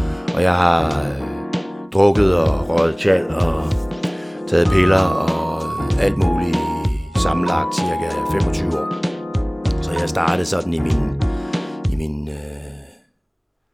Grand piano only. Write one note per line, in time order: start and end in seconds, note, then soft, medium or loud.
0.00 0.67 D#3 medium
0.00 0.68 F#3 medium
0.00 0.68 A#3 medium
0.00 0.68 C#4 medium
0.00 0.69 F4 loud
0.78 1.06 D#3 loud
0.78 1.07 F#3 medium
0.78 1.07 A#3 medium
0.78 1.07 C#4 medium
0.78 1.08 F4 loud
1.19 1.79 D#3 medium
1.19 1.80 F#3 medium
1.19 1.80 A#3 medium
1.19 1.80 C#4 medium
1.19 1.81 F4 loud
2.14 3.03 D#3 loud
2.14 3.03 F3 medium
2.14 3.04 G#3 medium
2.14 3.04 B3 medium
2.14 3.04 F4 loud
3.07 3.38 D#3 medium
3.07 3.38 F3 medium
3.07 3.38 G#3 medium
3.07 3.38 B3 medium
3.07 3.39 F4 loud
3.41 4.00 D#3 loud
3.41 4.00 F3 medium
3.41 4.00 G#3 medium
3.41 4.01 B3 medium
3.41 4.01 F4 loud
4.02 4.32 D#3 medium
4.02 4.32 F3 medium
4.02 4.33 G#3 medium
4.02 4.33 B3 medium
4.02 4.33 F4 medium
4.34 4.63 D#3 medium
4.34 4.64 F3 medium
4.34 4.64 G#3 medium
4.34 4.64 B3 medium
4.34 4.65 F4 medium
4.64 5.67 D#3 medium
4.64 5.68 F#3 medium
4.64 5.68 A#3 medium
4.64 5.68 C#4 medium
4.64 5.69 F4 loud
5.77 6.06 D#3 loud
5.77 6.06 F#3 medium
5.77 6.07 A#3 medium
5.77 6.07 C#4 medium
5.77 6.08 F4 loud
6.19 6.79 D#3 loud
6.19 6.80 F#3 medium
6.19 6.80 A#3 medium
6.19 6.80 C#4 medium
6.19 6.81 F4 loud
7.14 8.03 D#3 loud
7.14 8.03 F3 medium
7.14 8.04 G#3 medium
7.14 8.04 B3 medium
7.14 8.04 F4 loud
8.07 8.37 D#3 loud
8.07 8.38 F3 medium
8.07 8.38 G#3 medium
8.07 8.38 B3 medium
8.07 8.39 F4 loud
8.41 8.99 D#3 loud
8.41 9.00 F3 medium
8.41 9.00 G#3 medium
8.41 9.01 B3 medium
8.41 9.01 F4 loud
9.03 9.32 D#3 medium
9.03 9.33 F3 medium
9.03 9.33 G#3 medium
9.03 9.33 B3 medium
9.03 9.34 F4 medium
9.34 9.63 D#3 medium
9.34 9.64 F3 medium
9.34 9.64 G#3 medium
9.34 9.65 B3 medium
9.34 9.65 F4 medium
9.64 10.67 D#3 loud
9.64 10.68 F#3 medium
9.64 10.68 A#3 medium
9.64 10.68 C#4 medium
9.64 10.69 F4 loud
10.77 11.06 D#3 loud
10.77 11.07 F#3 medium
10.77 11.07 A#3 medium
10.77 11.07 C#4 medium
10.77 11.08 F4 loud
11.19 11.79 D#3 loud
11.19 11.80 F#3 medium
11.19 11.80 A#3 medium
11.19 11.80 C#4 medium
11.19 11.81 F4 loud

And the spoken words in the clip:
Og jeg har øh, drukket og røget tjal og taget piller og alt muligt sammenlagt cirka 25 år. Så jeg startede sådan i min, i min øh,